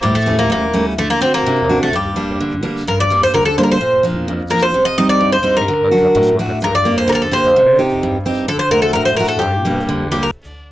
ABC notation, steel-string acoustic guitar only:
X:1
M:2/4
L:1/8
Q:1/4=128
K:Gm
V:1 name="Steel-string acoustic guitar"
A,, [G,A,^C] =E,, [G,A,C] | D, [CD^F] C, [CDF] | G,, [G,B,D] D, [G,B,D] | G,, [G,B,D] D, [G,B,D] |
B,, [F,B,D] F,, [F,B,D] | C, [G,CE] G,, [G,CE] | D, [^F,D^F] A,, [A,DF] | G,, [B,DG] D, [B,DG] |
C, [CEG] G,, [CEG] | D, [A,D^F] A,, [A,DF] | G,, [G,B,D] D, [G,B,D] |]